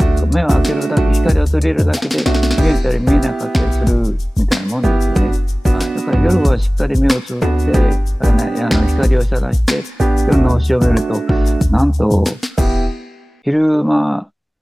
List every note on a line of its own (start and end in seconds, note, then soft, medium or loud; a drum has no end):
0.00 0.41 D2 loud
0.00 0.15 A3 loud
0.00 0.16 D4 medium
0.00 0.16 F#4 loud
0.00 kick loud
0.00 closed hi-hat medium
0.00 shaker medium
0.17 closed hi-hat medium
0.17 shaker medium
0.32 closed hi-hat medium
0.49 0.62 D2 loud
0.49 0.93 A3 medium
0.49 0.93 D4 medium
0.49 0.93 F#4 medium
0.49 kick loud
0.49 shaker medium
0.65 snare medium
0.65 closed hi-hat medium
0.65 shaker medium
0.82 closed hi-hat medium
0.82 shaker medium
0.97 1.24 A1 loud
0.97 1.27 A3 medium
0.97 1.27 D4 medium
0.97 1.27 F#4 medium
0.97 kick loud
0.97 closed hi-hat medium
1.14 shaker medium
1.29 1.70 D2 loud
1.29 kick medium
1.29 closed hi-hat medium
1.29 shaker medium
1.46 closed hi-hat soft
1.46 shaker medium
1.62 closed hi-hat medium
1.79 1.91 E2 medium
1.79 shaker medium
1.94 snare medium
1.94 closed hi-hat medium
1.94 shaker medium
2.02 snare medium
2.11 snare medium
2.11 shaker medium
2.18 snare medium
2.26 2.53 B1 medium
2.26 2.56 A3 medium
2.26 2.56 D4 medium
2.26 2.56 F#4 medium
2.26 snare loud
2.26 closed hi-hat medium
2.26 high timbale medium
2.35 snare medium
2.43 snare loud
2.43 shaker medium
2.51 snare loud
2.58 2.99 E1 loud
2.58 2.73 B3 medium
2.58 2.74 E4 medium
2.58 2.74 G4 loud
2.58 kick loud
2.58 closed hi-hat medium
2.58 crash loud
2.58 shaker medium
2.75 shaker medium
2.90 shaker medium
3.07 3.20 E1 loud
3.07 3.51 B3 medium
3.07 3.51 E4 medium
3.07 3.52 G4 medium
3.07 kick medium
3.07 shaker medium
3.23 closed hi-hat medium
3.23 shaker medium
3.40 shaker medium
3.55 3.88 B1 loud
3.55 3.85 B3 medium
3.55 3.85 E4 medium
3.55 3.85 G4 medium
3.55 finger snap medium
3.55 kick medium
3.55 snare loud
3.72 shaker medium
3.87 4.28 E1 loud
3.87 kick medium
3.87 closed hi-hat medium
3.87 shaker medium
4.04 shaker soft
4.19 shaker soft
4.37 4.49 F#1 medium
4.37 shaker medium
4.52 finger snap medium
4.52 cross-stick medium
4.52 snare loud
4.52 closed hi-hat medium
4.52 shaker medium
4.69 shaker medium
4.84 5.11 G1 loud
4.84 5.14 B3 medium
4.84 5.14 E4 medium
4.84 5.14 G4 medium
4.84 shaker medium
5.01 shaker medium
5.16 5.57 F#1 loud
5.16 5.31 B3 medium
5.16 5.32 D4 medium
5.16 5.32 F#4 loud
5.16 kick loud
5.16 closed hi-hat medium
5.16 shaker medium
5.33 shaker medium
5.48 shaker medium
5.65 5.78 F#1 loud
5.65 6.09 B3 medium
5.65 6.09 D4 medium
5.65 6.10 F#4 medium
5.65 kick medium
5.65 shaker medium
5.81 snare medium
5.81 closed hi-hat medium
5.81 shaker medium
5.98 shaker medium
6.13 6.40 F#2 loud
6.13 6.43 B3 medium
6.13 6.43 D4 medium
6.13 6.43 F#4 medium
6.13 kick loud
6.30 shaker medium
6.45 6.86 F#1 loud
6.45 kick medium
6.45 closed hi-hat medium
6.45 shaker medium
6.62 shaker soft
6.78 shaker soft
6.95 7.07 G1 medium
6.95 shaker medium
7.10 finger snap medium
7.10 cross-stick medium
7.10 snare loud
7.10 closed hi-hat medium
7.10 shaker medium
7.27 shaker medium
7.42 7.69 D2 loud
7.42 7.72 B3 medium
7.42 7.72 D4 medium
7.42 7.72 F#4 medium
7.42 high timbale medium
7.42 shaker medium
7.59 shaker medium
7.74 8.15 G1 loud
7.74 7.90 B3 medium
7.74 7.90 D4 medium
7.74 7.90 G4 loud
7.74 kick loud
7.74 closed hi-hat medium
7.74 shaker medium
7.91 shaker medium
8.06 shaker medium
8.23 8.36 G1 loud
8.23 8.67 B3 medium
8.23 8.67 D4 medium
8.23 8.68 G4 medium
8.23 kick loud
8.23 shaker medium
8.39 closed hi-hat medium
8.39 shaker medium
8.56 shaker medium
8.71 8.98 D2 medium
8.71 9.01 B3 medium
8.71 9.01 D4 medium
8.71 9.01 G4 medium
8.71 finger snap medium
8.71 kick loud
8.71 snare loud
8.88 shaker medium
9.03 9.44 G1 loud
9.03 kick medium
9.03 closed hi-hat medium
9.03 shaker medium
9.21 shaker soft
9.36 shaker soft
9.53 9.65 A1 medium
9.53 shaker medium
9.68 finger snap medium
9.68 cross-stick medium
9.68 snare loud
9.68 closed hi-hat medium
9.68 shaker medium
9.85 shaker medium
10.00 10.27 A1 medium
10.00 10.30 B3 medium
10.00 10.30 D4 medium
10.00 10.30 G4 medium
10.00 shaker medium
10.17 shaker medium
10.32 10.73 D2 loud
10.32 10.48 A3 medium
10.32 10.48 D4 medium
10.32 10.48 F#4 loud
10.32 kick loud
10.32 closed hi-hat medium
10.32 shaker medium
10.49 shaker soft
10.65 shaker medium
10.81 10.94 D2 loud
10.81 11.25 A3 medium
10.81 11.26 D4 medium
10.81 11.26 F#4 medium
10.81 kick loud
10.81 shaker medium
10.97 cross-stick medium
10.97 closed hi-hat medium
10.97 shaker medium
11.14 shaker medium
11.29 11.56 A1 loud
11.29 11.59 A3 medium
11.29 11.59 D4 medium
11.29 11.59 F#4 medium
11.29 kick loud
11.46 shaker medium
11.61 12.02 D2 loud
11.61 kick medium
11.61 closed hi-hat medium
11.61 shaker medium
11.79 shaker soft
11.94 shaker soft
12.11 12.23 E2 medium
12.11 shaker medium
12.26 snare medium
12.26 closed hi-hat medium
12.26 shaker medium
12.43 snare medium
12.43 shaker medium
12.58 12.88 E1 loud
12.58 12.82 B3 medium
12.58 12.83 E4 medium
12.58 12.83 G4 loud
12.58 kick loud
12.58 crash medium
12.58 shaker medium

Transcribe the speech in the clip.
目を開けるだけ、光を取り入れるだけで、見えたり見えなかったりするみたいなもんですよね。はい。だから夜はしっかり目をつぶって、あの、光を遮断して、夜の星を見ると、なんと、昼間、